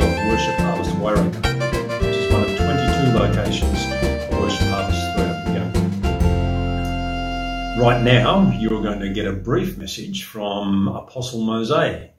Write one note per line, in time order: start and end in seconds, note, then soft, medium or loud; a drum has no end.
0.00 0.28 E2 loud
0.00 0.11 E3 medium
0.00 0.12 G3 medium
0.00 0.16 A3 medium
0.00 0.16 C4 medium
0.00 0.12 C4 medium
0.00 0.16 E4 medium
0.00 0.12 E4 medium
0.00 0.16 G4 medium
0.00 0.16 A4 medium
0.00 0.12 A4 medium
0.00 0.18 C5 medium
0.00 0.18 G5 loud
0.00 kick soft
0.00 snare medium
0.00 hi-hat pedal medium
0.17 0.75 C5 medium
0.17 0.75 A5 loud
0.29 0.57 D2 medium
0.29 0.48 D3 medium
0.29 0.49 F3 medium
0.29 0.49 C4 medium
0.29 0.49 D4 medium
0.29 0.49 A4 medium
0.29 brush sweep soft
0.29 kick soft
0.29 snare soft
0.57 0.86 F2 medium
0.57 0.68 D3 medium
0.57 0.69 F3 medium
0.57 0.69 C4 medium
0.57 0.69 D4 medium
0.57 0.69 A4 medium
0.57 kick soft
0.57 snare medium
0.57 hi-hat pedal medium
0.75 1.13 C4 medium
0.75 1.13 D4 medium
0.75 1.13 E4 medium
0.75 1.13 F4 medium
0.75 1.13 A4 medium
0.75 snare soft
0.86 1.03 G2 medium
0.86 1.06 D3 medium
0.86 1.06 F3 medium
0.86 1.06 C4 medium
0.86 1.06 D4 medium
0.86 1.06 A4 medium
0.86 brush sweep medium
0.86 kick soft
0.86 snare medium
1.04 muted upright bass stroke soft
1.15 1.43 A2 loud
1.15 1.26 D3 medium
1.15 1.26 F3 medium
1.15 1.26 C4 medium
1.15 1.26 D4 medium
1.15 1.26 A4 medium
1.15 kick soft
1.15 snare medium
1.15 hi-hat pedal medium
1.32 snare soft
1.43 1.63 C3 soft
1.43 1.72 C3 medium
1.43 1.63 G3 medium
1.43 1.63 A#3 medium
1.43 1.63 E4 medium
1.43 1.64 G4 medium
1.43 1.52 A#4 medium
1.43 1.51 G5 loud
1.43 brush sweep soft
1.43 kick soft
1.43 snare soft
1.60 1.71 F4 medium
1.60 1.72 D5 medium
1.71 2.00 A#2 medium
1.71 1.83 C3 medium
1.71 1.83 G3 medium
1.71 1.84 A#3 medium
1.71 1.79 E4 medium
1.71 1.84 E4 medium
1.71 1.84 G4 medium
1.71 1.80 C5 loud
1.71 kick soft
1.71 snare medium
1.71 hi-hat pedal medium
1.88 1.99 F4 medium
1.88 2.00 D5 medium
1.88 snare soft
2.00 2.29 A2 medium
2.00 2.21 C3 soft
2.00 2.21 G3 medium
2.00 2.21 A#3 medium
2.00 2.21 E4 medium
2.00 2.59 G4 medium
2.00 2.21 G4 medium
2.00 2.59 E5 loud
2.00 brush sweep soft
2.00 kick soft
2.00 snare soft
2.30 2.46 G2 medium
2.30 2.41 C3 medium
2.30 2.41 G3 medium
2.30 2.41 A#3 medium
2.30 2.46 A#3 medium
2.30 2.46 C4 medium
2.30 2.41 E4 medium
2.30 2.46 E4 medium
2.30 2.41 G4 medium
2.30 2.46 G4 medium
2.30 2.46 A#4 medium
2.30 kick soft
2.30 snare medium
2.30 hi-hat pedal medium
2.47 muted upright bass stroke soft
2.47 snare medium
2.58 2.87 F2 medium
2.58 2.78 F3 medium
2.58 3.01 A3 medium
2.58 3.01 C4 medium
2.58 2.78 C4 medium
2.58 2.79 E4 medium
2.58 3.01 F4 medium
2.58 3.44 A4 medium
2.58 3.01 A4 medium
2.58 2.79 A4 medium
2.58 3.44 F5 loud
2.58 brush sweep soft
2.58 kick soft
2.58 snare soft
2.87 3.15 E2 loud
2.87 2.98 F3 medium
2.87 2.98 C4 medium
2.87 2.98 E4 medium
2.87 2.99 A4 medium
2.87 kick soft
2.87 snare medium
2.87 hi-hat pedal medium
3.05 snare soft
3.15 3.44 A1 loud
3.15 3.35 F3 medium
3.15 3.35 C4 medium
3.15 3.35 E4 medium
3.15 3.35 A4 medium
3.15 high tom medium
3.33 high tom medium
3.44 3.73 A#1 loud
3.44 3.55 F3 medium
3.44 3.56 C4 medium
3.44 3.56 E4 medium
3.44 3.56 A4 medium
3.44 snare medium
3.44 hi-hat pedal medium
3.62 4.00 A#3 medium
3.62 4.00 C4 medium
3.62 4.00 E4 medium
3.62 4.00 G4 medium
3.62 4.00 C5 medium
3.62 kick medium
3.62 crash medium
3.72 4.01 C2 medium
3.72 3.92 C3 medium
3.72 3.92 G3 soft
3.72 3.93 A#3 medium
3.72 3.93 E4 medium
3.72 3.93 G4 medium
3.72 3.92 G5 loud
3.72 brush sweep soft
3.72 kick soft
3.72 snare soft
3.91 4.19 D5 loud
4.02 4.30 D2 medium
4.02 4.13 C3 medium
4.02 4.13 G3 medium
4.02 4.13 A#3 medium
4.02 4.14 E4 medium
4.02 4.14 G4 medium
4.02 kick soft
4.02 snare medium
4.02 hi-hat pedal medium
4.20 snare soft
4.30 4.59 E2 medium
4.30 4.50 C3 medium
4.30 4.50 G3 medium
4.30 4.46 A#3 medium
4.30 4.50 A#3 medium
4.30 4.47 C4 medium
4.30 4.50 E4 medium
4.30 4.47 E4 medium
4.30 4.47 G4 medium
4.30 4.51 G4 medium
4.30 4.47 A#4 medium
4.30 4.51 C5 medium
4.30 brush sweep soft
4.30 kick soft
4.30 snare soft
4.49 4.80 G5 loud
4.59 4.76 G2 medium
4.59 4.70 C3 medium
4.59 4.70 G3 medium
4.59 4.71 A#3 medium
4.59 4.71 E4 medium
4.59 4.71 G4 medium
4.59 kick soft
4.59 snare medium
4.59 hi-hat pedal medium
4.77 4.89 F5 loud
4.77 muted upright bass stroke soft
4.77 snare soft
4.87 5.16 F2 medium
4.87 5.07 F3 medium
4.87 5.07 C4 medium
4.87 5.08 E4 medium
4.87 5.08 A4 medium
4.87 5.71 F5 medium
4.87 brush sweep soft
4.87 kick soft
4.87 snare soft
5.16 5.45 E2 medium
5.16 5.27 F3 medium
5.16 5.27 C4 medium
5.16 5.28 E4 medium
5.16 5.28 A4 medium
5.16 kick soft
5.16 snare medium
5.16 hi-hat pedal medium
5.46 5.74 A2 loud
5.46 5.65 F3 medium
5.46 5.61 A3 medium
5.46 5.61 C4 medium
5.46 5.65 C4 medium
5.46 5.61 E4 medium
5.46 5.65 E4 medium
5.46 5.62 F4 medium
5.46 5.62 A4 medium
5.46 5.65 A4 medium
5.46 brush sweep soft
5.46 kick soft
5.46 snare soft
5.74 6.02 G2 medium
5.74 5.85 F3 medium
5.74 5.86 C4 medium
5.74 5.86 E4 medium
5.74 5.86 A4 medium
5.74 kick soft
5.74 snare medium
5.74 hi-hat pedal medium
5.92 snare soft
6.02 6.13 F1 medium
6.02 6.13 F2 medium
6.02 6.19 F3 medium
6.02 6.13 F3 medium
6.02 6.21 C4 medium
6.02 6.14 E4 medium
6.02 6.23 E4 medium
6.02 6.14 G4 medium
6.02 6.14 A4 medium
6.02 6.13 F5 medium
6.02 kick soft
6.02 snare medium
6.06 6.23 A4 medium
6.19 9.75 F1 medium
6.19 9.77 F2 medium
6.19 9.79 E3 medium
6.19 9.78 F3 medium
6.19 9.80 C4 medium
6.19 9.80 G4 medium
6.19 9.80 A4 medium
6.19 9.09 F5 medium
6.19 kick medium
6.19 crash medium
6.23 9.82 A4 medium
6.32 9.79 C5 soft
6.40 9.83 E5 soft
6.48 9.87 G5 soft
6.57 9.92 C6 soft
6.67 9.97 E6 soft
6.78 10.02 G6 soft
6.89 10.08 C7 soft